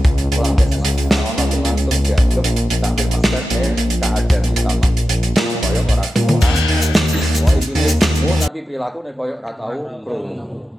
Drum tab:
CC |----------------|----------------|----------------|x---------------|
HH |xxxxxxxxxxxxxxxx|xxxxxxxxxxxxxxxx|xxxxxxxxxxxxxxxx|xxoxxxoxxxoxxxox|
SH |----------------|----------------|----------------|xx-xxx-xxx-xxx-x|
SD |--------o-------|--------o-------|--------o-------|----o-------o---|
T1 |----------------|----------------|--------------o-|----------------|
T2 |----------------|----------------|---------------o|----------------|
BD |o---o-----------|o---------------|o---o-------o---|o-------o-------|